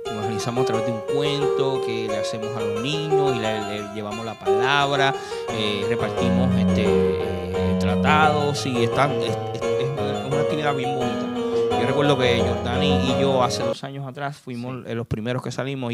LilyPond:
<<
  \new Staff \with { instrumentName = "Harpsichord" } { \time 4/4 \key bes \minor \tempo 4 = 87 << { f''8. ees''16 des''8. c''16 bes'8 c''8 des''8. ees''16 | e''8. f''16 g''16 f''16 e''8 f''8 ees''8 f''4 | des''16 c''16 bes'16 c''16 des''8 ees''16 des''16 c''4 bes'8 ees''16 f''16 | ges''16 f''16 ees''16 des''16 c''4 des''8 ees''16 f''16 des''16 ees''16 f''16 ges''16 |
\key gis \dorian gis''4 eis''8 dis''8 gis''4 eis''4 | } \\ { aes'16 g'16 f'16 g'16 aes'8 bes'16 aes'16 g'4 f'8 aes'16 bes'16 | c''16 aes'16 g'16 f'16 e'4 f'8 g'16 aes'16 f'16 g'16 aes'16 bes'16 | f'4 aes'4 bes'2 | a'2 f'4 bes'4 |
dis''4 b'2 gis'4 | } >> }
  \new Staff \with { instrumentName = "Harpsichord" } { \clef bass \time 4/4 \key bes \minor << { r1 | r1 | r1 | r1 |
\key gis \dorian gis8 ais8 b16 cis'16 b16 ais16 gis8 ais16 b16 cis'8 dis'16 cis'16 | } \\ { r1 | r1 | bes,8. aes,16 ges,8. f,16 ees,8 f,8 ges,8. aes,16 | a,8. bes,16 c16 bes,16 a,8 bes,8 aes,8 bes,4 |
b,8. ais,16 gis,8. fis,16 eis,8 fis,8 gis,8. ais,16 | } >> }
>>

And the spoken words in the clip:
Evangelizamos a través de un cuento que le hacemos a los niños y le, llevamos la palabra, eh, repartimos este eh, tratados y están, es, una actividad bien bonita. Yo recuerdo que Jordani y yo hace dos años atrás fuimos los primeros que salimos